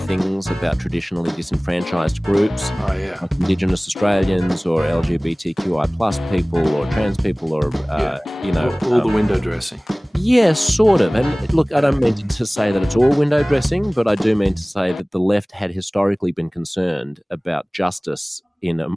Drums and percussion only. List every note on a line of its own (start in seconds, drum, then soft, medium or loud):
0.08 closed hi-hat medium
0.19 snare loud
0.19 clap medium
0.45 open hi-hat medium
0.62 snare soft
0.62 closed hi-hat soft
0.73 kick loud
0.73 closed hi-hat medium
0.89 snare soft
0.89 closed hi-hat soft
1.00 closed hi-hat medium
1.16 closed hi-hat medium
1.26 snare loud
1.26 clap loud
1.43 closed hi-hat soft
1.53 kick loud
1.53 closed hi-hat medium
1.69 closed hi-hat soft
1.81 closed hi-hat medium
1.97 closed hi-hat soft
2.07 kick medium
2.07 closed hi-hat medium
2.24 closed hi-hat medium
2.35 snare loud
2.35 clap medium
2.61 open hi-hat medium
2.77 snare soft
2.77 closed hi-hat soft
2.88 kick loud
2.88 closed hi-hat medium
3.04 snare soft
3.04 closed hi-hat soft
3.15 closed hi-hat medium
3.31 kick loud
3.31 closed hi-hat medium
3.42 snare loud
3.42 clap loud
3.58 closed hi-hat soft
3.69 kick loud
3.69 clap medium
3.69 closed hi-hat medium
3.85 closed hi-hat soft
3.96 closed hi-hat medium
4.12 closed hi-hat soft
4.22 kick medium
4.22 closed hi-hat medium
4.38 closed hi-hat medium
4.50 snare loud
4.50 clap medium
4.66 closed hi-hat soft
4.76 open hi-hat medium
4.92 closed hi-hat soft
5.03 kick loud
5.03 closed hi-hat medium
5.20 snare soft
5.20 closed hi-hat soft
5.31 closed hi-hat medium
5.46 closed hi-hat medium
5.58 snare loud
5.58 clap loud
5.73 closed hi-hat soft
5.84 kick loud
5.84 closed hi-hat medium
6.00 closed hi-hat soft
6.11 closed hi-hat medium
6.27 closed hi-hat soft
6.38 kick medium
6.38 closed hi-hat medium
6.54 closed hi-hat medium
6.65 snare loud
6.65 clap medium
6.82 closed hi-hat soft
6.92 kick medium
6.92 open hi-hat medium
7.08 snare soft
7.08 closed hi-hat soft
7.19 kick loud
7.19 closed hi-hat medium
7.36 snare soft
7.36 closed hi-hat soft
7.47 closed hi-hat medium
7.62 kick loud
7.62 closed hi-hat medium
7.73 snare loud
7.73 clap loud
7.89 closed hi-hat soft
7.99 kick loud
7.99 clap medium
7.99 closed hi-hat medium
8.16 closed hi-hat soft
8.27 closed hi-hat medium
8.43 closed hi-hat soft
8.53 kick loud
8.53 closed hi-hat medium
8.70 closed hi-hat medium
8.81 snare loud
8.81 clap medium
8.97 closed hi-hat soft
9.07 open hi-hat medium
9.24 snare soft
9.24 closed hi-hat soft
9.34 kick loud
9.34 closed hi-hat medium
9.51 snare soft
9.51 closed hi-hat soft
9.62 closed hi-hat medium
9.78 closed hi-hat medium
9.88 snare loud
9.88 clap loud
10.05 closed hi-hat soft
10.15 kick loud
10.15 closed hi-hat medium
10.31 closed hi-hat soft
10.42 closed hi-hat medium
10.58 closed hi-hat soft
10.69 kick medium
10.69 closed hi-hat medium
10.84 closed hi-hat medium
10.96 snare loud
10.96 clap medium
11.12 closed hi-hat soft
11.22 open hi-hat medium
11.39 snare soft
11.39 closed hi-hat soft
11.49 kick loud
11.49 closed hi-hat medium
11.66 closed hi-hat soft
11.77 closed hi-hat medium
11.92 kick loud
11.92 closed hi-hat medium
12.03 snare loud
12.03 clap loud
12.20 closed hi-hat soft
12.30 kick loud
12.30 clap medium
12.30 closed hi-hat medium
12.46 closed hi-hat soft
12.57 closed hi-hat medium
12.73 closed hi-hat soft
12.83 kick medium
12.83 closed hi-hat medium
12.99 closed hi-hat medium
13.11 snare loud
13.11 clap medium
13.27 closed hi-hat soft
13.37 open hi-hat medium
13.54 snare soft
13.54 closed hi-hat soft
13.64 kick loud
13.64 closed hi-hat medium
13.82 snare soft
13.92 closed hi-hat medium
14.08 closed hi-hat medium
14.18 snare loud
14.18 clap loud
14.35 closed hi-hat soft
14.45 kick loud
14.45 closed hi-hat medium
14.61 closed hi-hat soft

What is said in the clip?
things about traditionally disenfranchised groups, oh, yeah. like Indigenous Australians or LGBTQI plus people or trans people or uh, yeah. you know all, all um, the window dressing. Yeah, sort of. And look, I don't mean to, to, say that it's all window dressing, but I do mean to say that the left had historically been concerned about justice in a,